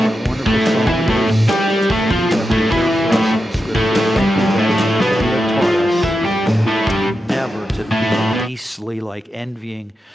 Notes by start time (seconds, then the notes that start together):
0.05 crash
0.25 kick, crash
0.46 A2 A3, kick, crash
0.66 snare, clap, crash
0.78 snare
0.87 E3 E4, kick, crash
1.08 A2 A3, kick, crash
1.28 A2, crash
1.48 G3 G4, snare, clap, crash
1.70 crash
1.89 A2 A3, kick, crash
2.10 F3 F4, kick, crash
2.31 A2, snare, clap, crash
2.43 snare
2.51 A2 A3, kick, crash
2.71 E3 E4, kick, crash
2.92 crash
3.12 A2 A3, snare, clap, crash
3.33 crash
3.54 kick, crash
3.75 A2 A3, kick, crash
3.95 snare, clap, crash
4.07 snare
4.15 G2 G3, kick, clap, crash
4.38 snare
4.48 snare
4.57 A2 A3
4.69 snare
4.79 snare, clap
5.00 B2 B3, snare
5.11 snare
5.20 A2 A3, kick, crash
5.61 F3 F4, snare, open hi-hat
6.03 E3 E4, kick, open hi-hat
6.24 G3 G4, snare
6.45 A2, snare, open hi-hat
6.66 A2 A3
6.86 G2 G3, kick, open hi-hat
7.28 snare, open hi-hat
7.70 kick, open hi-hat
7.91 A2 A3
8.11 snare, open hi-hat
8.32 B2 B3